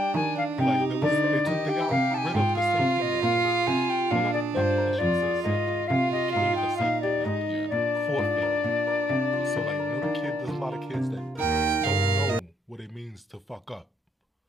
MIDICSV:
0, 0, Header, 1, 5, 480
1, 0, Start_track
1, 0, Tempo, 886263
1, 315, Time_signature, 4, 2, 24, 8
1, 3678, Tempo, 914634
1, 6617, End_track
2, 0, Start_track
2, 0, Title_t, "Recorder"
2, 0, Program_c, 0, 74
2, 0, Note_on_c, 0, 79, 82
2, 79, Note_off_c, 0, 79, 0
2, 82, Note_on_c, 0, 80, 83
2, 196, Note_off_c, 0, 80, 0
2, 205, Note_on_c, 0, 77, 73
2, 237, Note_off_c, 0, 77, 0
2, 323, Note_on_c, 0, 79, 91
2, 452, Note_off_c, 0, 79, 0
2, 558, Note_on_c, 0, 74, 88
2, 796, Note_on_c, 0, 75, 76
2, 804, Note_off_c, 0, 74, 0
2, 917, Note_on_c, 0, 79, 85
2, 925, Note_off_c, 0, 75, 0
2, 1031, Note_off_c, 0, 79, 0
2, 1035, Note_on_c, 0, 77, 80
2, 1160, Note_on_c, 0, 81, 71
2, 1168, Note_off_c, 0, 77, 0
2, 1180, Note_on_c, 0, 80, 77
2, 1185, Note_off_c, 0, 81, 0
2, 1269, Note_off_c, 0, 80, 0
2, 1273, Note_on_c, 0, 79, 83
2, 1385, Note_off_c, 0, 79, 0
2, 1388, Note_on_c, 0, 77, 86
2, 1633, Note_on_c, 0, 75, 77
2, 1642, Note_off_c, 0, 77, 0
2, 1749, Note_off_c, 0, 75, 0
2, 1753, Note_on_c, 0, 77, 85
2, 1988, Note_on_c, 0, 80, 87
2, 1996, Note_off_c, 0, 77, 0
2, 2112, Note_on_c, 0, 79, 76
2, 2120, Note_off_c, 0, 80, 0
2, 2225, Note_on_c, 0, 77, 90
2, 2233, Note_off_c, 0, 79, 0
2, 2345, Note_off_c, 0, 77, 0
2, 2348, Note_on_c, 0, 74, 69
2, 2381, Note_off_c, 0, 74, 0
2, 2461, Note_on_c, 0, 72, 80
2, 2699, Note_on_c, 0, 74, 67
2, 2708, Note_off_c, 0, 72, 0
2, 2938, Note_off_c, 0, 74, 0
2, 2941, Note_on_c, 0, 75, 73
2, 3183, Note_on_c, 0, 77, 76
2, 3191, Note_off_c, 0, 75, 0
2, 3309, Note_off_c, 0, 77, 0
2, 3315, Note_on_c, 0, 75, 71
2, 3418, Note_off_c, 0, 75, 0
2, 3422, Note_on_c, 0, 77, 73
2, 3547, Note_off_c, 0, 77, 0
2, 3552, Note_on_c, 0, 79, 70
2, 3663, Note_off_c, 0, 79, 0
2, 3666, Note_on_c, 0, 77, 75
2, 3789, Note_off_c, 0, 77, 0
2, 3796, Note_on_c, 0, 74, 60
2, 3914, Note_on_c, 0, 75, 67
2, 3922, Note_off_c, 0, 74, 0
2, 4149, Note_off_c, 0, 75, 0
2, 4152, Note_on_c, 0, 74, 76
2, 5585, Note_off_c, 0, 74, 0
2, 6092, Note_on_c, 0, 70, 65
2, 6617, Note_off_c, 0, 70, 0
2, 6617, End_track
3, 0, Start_track
3, 0, Title_t, "Violin"
3, 0, Program_c, 1, 40
3, 0, Note_on_c, 1, 62, 63
3, 318, Note_on_c, 1, 63, 68
3, 326, Note_off_c, 1, 62, 0
3, 794, Note_off_c, 1, 63, 0
3, 798, Note_on_c, 1, 67, 61
3, 1274, Note_on_c, 1, 65, 74
3, 1282, Note_off_c, 1, 67, 0
3, 2228, Note_on_c, 1, 62, 66
3, 2236, Note_off_c, 1, 65, 0
3, 2708, Note_off_c, 1, 62, 0
3, 2712, Note_on_c, 1, 65, 55
3, 3185, Note_off_c, 1, 65, 0
3, 3196, Note_on_c, 1, 65, 66
3, 3686, Note_on_c, 1, 63, 50
3, 3694, Note_off_c, 1, 65, 0
3, 4166, Note_on_c, 1, 62, 51
3, 4174, Note_off_c, 1, 63, 0
3, 5855, Note_off_c, 1, 62, 0
3, 6094, Note_on_c, 1, 79, 80
3, 6324, Note_on_c, 1, 77, 76
3, 6332, Note_off_c, 1, 79, 0
3, 6563, Note_on_c, 1, 75, 68
3, 6571, Note_off_c, 1, 77, 0
3, 6617, Note_off_c, 1, 75, 0
3, 6617, End_track
4, 0, Start_track
4, 0, Title_t, "Lute"
4, 0, Program_c, 2, 24
4, 0, Note_on_c, 2, 55, 52
4, 0, Note_on_c, 2, 67, 47
4, 55, Note_off_c, 2, 55, 0
4, 75, Note_on_c, 2, 51, 57
4, 146, Note_off_c, 2, 67, 0
4, 193, Note_on_c, 2, 62, 44
4, 292, Note_off_c, 2, 51, 0
4, 313, Note_off_c, 2, 62, 0
4, 313, Note_on_c, 2, 48, 49
4, 432, Note_on_c, 2, 67, 43
4, 532, Note_off_c, 2, 48, 0
4, 551, Note_on_c, 2, 50, 52
4, 552, Note_on_c, 2, 63, 42
4, 626, Note_off_c, 2, 67, 0
4, 671, Note_on_c, 2, 72, 49
4, 745, Note_off_c, 2, 63, 0
4, 772, Note_off_c, 2, 50, 0
4, 790, Note_on_c, 2, 51, 47
4, 791, Note_on_c, 2, 63, 43
4, 865, Note_off_c, 2, 72, 0
4, 906, Note_on_c, 2, 67, 45
4, 984, Note_off_c, 2, 63, 0
4, 1011, Note_off_c, 2, 51, 0
4, 1020, Note_on_c, 2, 48, 48
4, 1022, Note_on_c, 2, 60, 42
4, 1102, Note_off_c, 2, 67, 0
4, 1141, Note_on_c, 2, 63, 42
4, 1219, Note_off_c, 2, 60, 0
4, 1244, Note_off_c, 2, 48, 0
4, 1261, Note_on_c, 2, 44, 47
4, 1267, Note_off_c, 2, 63, 0
4, 1382, Note_on_c, 2, 68, 46
4, 1485, Note_off_c, 2, 44, 0
4, 1499, Note_on_c, 2, 48, 47
4, 1503, Note_on_c, 2, 65, 43
4, 1579, Note_off_c, 2, 68, 0
4, 1623, Note_on_c, 2, 72, 46
4, 1698, Note_off_c, 2, 65, 0
4, 1723, Note_off_c, 2, 48, 0
4, 1747, Note_on_c, 2, 46, 51
4, 1747, Note_on_c, 2, 65, 47
4, 1818, Note_off_c, 2, 72, 0
4, 1865, Note_on_c, 2, 68, 46
4, 1939, Note_off_c, 2, 65, 0
4, 1966, Note_off_c, 2, 46, 0
4, 1988, Note_on_c, 2, 48, 54
4, 1990, Note_on_c, 2, 60, 46
4, 2058, Note_off_c, 2, 68, 0
4, 2111, Note_on_c, 2, 65, 44
4, 2181, Note_off_c, 2, 60, 0
4, 2207, Note_off_c, 2, 48, 0
4, 2225, Note_on_c, 2, 46, 46
4, 2230, Note_off_c, 2, 65, 0
4, 2348, Note_on_c, 2, 68, 41
4, 2446, Note_off_c, 2, 46, 0
4, 2471, Note_on_c, 2, 43, 47
4, 2472, Note_on_c, 2, 65, 42
4, 2542, Note_off_c, 2, 68, 0
4, 2586, Note_on_c, 2, 70, 43
4, 2663, Note_off_c, 2, 65, 0
4, 2690, Note_off_c, 2, 43, 0
4, 2709, Note_on_c, 2, 41, 46
4, 2709, Note_on_c, 2, 65, 39
4, 2780, Note_off_c, 2, 70, 0
4, 2829, Note_on_c, 2, 68, 40
4, 2902, Note_off_c, 2, 65, 0
4, 2930, Note_off_c, 2, 41, 0
4, 2947, Note_on_c, 2, 44, 46
4, 2950, Note_on_c, 2, 58, 37
4, 3023, Note_off_c, 2, 68, 0
4, 3073, Note_on_c, 2, 65, 40
4, 3144, Note_off_c, 2, 58, 0
4, 3170, Note_off_c, 2, 44, 0
4, 3194, Note_off_c, 2, 65, 0
4, 3198, Note_on_c, 2, 48, 44
4, 3318, Note_on_c, 2, 67, 39
4, 3416, Note_off_c, 2, 48, 0
4, 3445, Note_on_c, 2, 44, 42
4, 3445, Note_on_c, 2, 63, 36
4, 3510, Note_off_c, 2, 67, 0
4, 3562, Note_on_c, 2, 75, 41
4, 3634, Note_off_c, 2, 63, 0
4, 3662, Note_off_c, 2, 44, 0
4, 3684, Note_on_c, 2, 63, 38
4, 3686, Note_on_c, 2, 46, 44
4, 3752, Note_off_c, 2, 75, 0
4, 3804, Note_on_c, 2, 67, 40
4, 3872, Note_off_c, 2, 63, 0
4, 3900, Note_off_c, 2, 46, 0
4, 3920, Note_on_c, 2, 44, 48
4, 3924, Note_on_c, 2, 63, 38
4, 3993, Note_off_c, 2, 67, 0
4, 4113, Note_off_c, 2, 63, 0
4, 4140, Note_off_c, 2, 44, 0
4, 4165, Note_on_c, 2, 46, 41
4, 4287, Note_on_c, 2, 70, 35
4, 4384, Note_off_c, 2, 46, 0
4, 4409, Note_on_c, 2, 65, 33
4, 4410, Note_on_c, 2, 44, 39
4, 4478, Note_off_c, 2, 70, 0
4, 4533, Note_on_c, 2, 70, 37
4, 4599, Note_off_c, 2, 65, 0
4, 4627, Note_off_c, 2, 44, 0
4, 4647, Note_on_c, 2, 65, 33
4, 4650, Note_on_c, 2, 46, 37
4, 4721, Note_off_c, 2, 70, 0
4, 4769, Note_on_c, 2, 70, 36
4, 4839, Note_off_c, 2, 65, 0
4, 4868, Note_off_c, 2, 46, 0
4, 4884, Note_on_c, 2, 48, 41
4, 4887, Note_on_c, 2, 58, 34
4, 4961, Note_off_c, 2, 70, 0
4, 5010, Note_on_c, 2, 65, 37
4, 5080, Note_off_c, 2, 58, 0
4, 5106, Note_off_c, 2, 48, 0
4, 5132, Note_on_c, 2, 50, 39
4, 5202, Note_off_c, 2, 65, 0
4, 5254, Note_on_c, 2, 70, 35
4, 5350, Note_off_c, 2, 50, 0
4, 5374, Note_on_c, 2, 51, 41
4, 5378, Note_on_c, 2, 65, 33
4, 5443, Note_off_c, 2, 70, 0
4, 5494, Note_on_c, 2, 70, 37
4, 5566, Note_off_c, 2, 65, 0
4, 5591, Note_off_c, 2, 51, 0
4, 5616, Note_on_c, 2, 50, 42
4, 5619, Note_on_c, 2, 65, 35
4, 5685, Note_off_c, 2, 70, 0
4, 5739, Note_on_c, 2, 70, 37
4, 5808, Note_off_c, 2, 65, 0
4, 5834, Note_off_c, 2, 50, 0
4, 5854, Note_on_c, 2, 48, 44
4, 5856, Note_on_c, 2, 58, 37
4, 5929, Note_off_c, 2, 70, 0
4, 5976, Note_on_c, 2, 65, 34
4, 6047, Note_off_c, 2, 58, 0
4, 6072, Note_off_c, 2, 48, 0
4, 6072, Note_on_c, 2, 58, 44
4, 6080, Note_off_c, 2, 65, 0
4, 6082, Note_on_c, 2, 63, 45
4, 6091, Note_on_c, 2, 70, 43
4, 6098, Note_on_c, 2, 39, 47
4, 6309, Note_off_c, 2, 39, 0
4, 6336, Note_on_c, 2, 43, 46
4, 6544, Note_off_c, 2, 43, 0
4, 6567, Note_on_c, 2, 46, 51
4, 6617, Note_off_c, 2, 46, 0
4, 6617, Note_off_c, 2, 58, 0
4, 6617, Note_off_c, 2, 63, 0
4, 6617, Note_off_c, 2, 70, 0
4, 6617, End_track
5, 0, Start_track
5, 0, Title_t, "Cello"
5, 0, Program_c, 3, 42
5, 0, Note_on_c, 3, 55, 71
5, 60, Note_off_c, 3, 55, 0
5, 78, Note_on_c, 3, 51, 68
5, 299, Note_off_c, 3, 51, 0
5, 316, Note_on_c, 3, 48, 74
5, 538, Note_off_c, 3, 48, 0
5, 554, Note_on_c, 3, 50, 68
5, 778, Note_off_c, 3, 50, 0
5, 794, Note_on_c, 3, 51, 62
5, 1017, Note_off_c, 3, 51, 0
5, 1036, Note_on_c, 3, 48, 69
5, 1257, Note_off_c, 3, 48, 0
5, 1270, Note_on_c, 3, 44, 72
5, 1494, Note_off_c, 3, 44, 0
5, 1511, Note_on_c, 3, 48, 68
5, 1734, Note_off_c, 3, 48, 0
5, 1748, Note_on_c, 3, 46, 65
5, 1971, Note_off_c, 3, 46, 0
5, 1989, Note_on_c, 3, 48, 64
5, 2212, Note_off_c, 3, 48, 0
5, 2228, Note_on_c, 3, 46, 66
5, 2453, Note_off_c, 3, 46, 0
5, 2471, Note_on_c, 3, 43, 62
5, 2694, Note_off_c, 3, 43, 0
5, 2714, Note_on_c, 3, 41, 62
5, 2937, Note_off_c, 3, 41, 0
5, 2956, Note_on_c, 3, 44, 60
5, 3179, Note_off_c, 3, 44, 0
5, 3198, Note_on_c, 3, 48, 64
5, 3421, Note_off_c, 3, 48, 0
5, 3441, Note_on_c, 3, 44, 54
5, 3664, Note_off_c, 3, 44, 0
5, 3682, Note_on_c, 3, 46, 54
5, 3903, Note_off_c, 3, 46, 0
5, 3920, Note_on_c, 3, 44, 55
5, 4144, Note_off_c, 3, 44, 0
5, 4163, Note_on_c, 3, 46, 56
5, 4387, Note_off_c, 3, 46, 0
5, 4408, Note_on_c, 3, 44, 54
5, 4630, Note_off_c, 3, 44, 0
5, 4649, Note_on_c, 3, 46, 49
5, 4872, Note_off_c, 3, 46, 0
5, 4889, Note_on_c, 3, 48, 53
5, 5113, Note_off_c, 3, 48, 0
5, 5133, Note_on_c, 3, 50, 57
5, 5354, Note_off_c, 3, 50, 0
5, 5373, Note_on_c, 3, 51, 53
5, 5595, Note_off_c, 3, 51, 0
5, 5611, Note_on_c, 3, 50, 53
5, 5836, Note_off_c, 3, 50, 0
5, 5856, Note_on_c, 3, 48, 51
5, 6077, Note_off_c, 3, 48, 0
5, 6096, Note_on_c, 3, 39, 68
5, 6313, Note_off_c, 3, 39, 0
5, 6332, Note_on_c, 3, 43, 57
5, 6559, Note_off_c, 3, 43, 0
5, 6564, Note_on_c, 3, 46, 57
5, 6617, Note_off_c, 3, 46, 0
5, 6617, End_track
0, 0, End_of_file